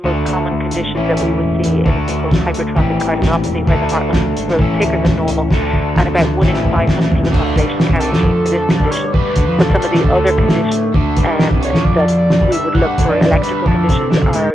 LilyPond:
<<
  \new Staff \with { instrumentName = "Analog synth lead" } { \time 4/4 \key d \major \tempo 4 = 132 r1 | r1 | r1 | r1 |
r4. a'2 cis''8 | b'4 a'4 a'4. r8 | r4. cis''8 d''8. d''8. e''8 | fis''8. d''8. b'8 a'4. r8 | }
  \new Staff \with { instrumentName = "Distorted electric guitar" } { \time 4/4 \key d \major r1 | r1 | r1 | r1 |
<d a d' fis'>4. <d a d' fis'>2~ <d a d' fis'>8 | <d a d' fis'>4. <d a d' fis'>2~ <d a d' fis'>8 | <d a d' fis'>4. <d a d' fis'>2~ <d a d' fis'>8 | <d a d' fis'>4. <d a d' fis'>2~ <d a d' fis'>8 | }
  \new Staff \with { instrumentName = "Clean electric guitar" } { \clef bass \time 4/4 \key d \major <d a d' fis'>2 <a, e a cis' e'>2 | <d a d' fis'>2 <a, e g c' g'>2 | <d a d' fis' a'>2 <a, e a cis' e' a'>2 | <d a d' fis' a'>2 <a, e g c' e' a'>2 |
d8 g8. c8 f4. g8.~ | g8 d16 f8 g8. d16 d8 a4~ a16 | d8 g8. c8 f4. g8.~ | g8 d16 f8 g8. f8 c'8 d'16 c'16 gis8 | }
  \new Staff \with { instrumentName = "Picked electric bass" } { \clef bass \time 4/4 \key d \major d,8 d,8 d,8 gis,,8 a,,8 d,8 e,,8 e,8 | d,8 d,8 d,8 d,8 a,,8 a,,8 a,,8 e,,8 | d,8 d,8 d,8 gis,,8 a,,8 d,8 e,,8 cis,8 | d,8 d,8 d,8 d,8 a,,8 a,,8 a,,8 e,,8 |
d,8 g,8. c,8 f,4. g,8.~ | g,8 d,16 f,8 g,8. d,16 d,8 a,4~ a,16 | d,8 g,8. c,8 f,4. g,8.~ | g,8 d,16 f,8 g,8. f,8 c8 d16 c16 gis,8 | }
  \new DrumStaff \with { instrumentName = "Drums" } \drummode { \time 4/4 r8 hh8 r8 hh8 r8 hh8 r8 hh8 | bd8 hh8 <bd sn>8 hh8 bd8 hh8 <bd sn>8 hh8 | bd8 hh8 <bd sn>8 hh16 sn16 bd8 hh8 <bd sn>8 hh8 | <bd sn>8 bd8 <bd sn>8 sn8 <bd sn>16 sn16 bd16 bd16 <bd sn>16 sn16 tomfh16 sn16 |
<cymc bd>8 <hh bd>8 sn16 bd16 hh16 sn16 bd8 hh8 sn16 bd16 hh8 | bd8 <hh bd>8 sn16 bd16 hh16 sn16 bd8 hh16 bd16 sn8 hh8 | bd8 <hh bd>8 sn16 bd16 hh16 sn16 bd8 hh8 sn16 bd16 hh8 | bd8 <hh bd>8 sn16 bd16 hh8 bd8 <hh bd>8 sn16 bd16 hh8 | }
>>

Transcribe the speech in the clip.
most common condition that we would see is a thing called hypertrophic cardiomyopathy, where the heart muscle grows thicker than normal, and about one in 500 of the population carry a gene for this condition. But some of the other conditions, um, that we would look for electrical conditions are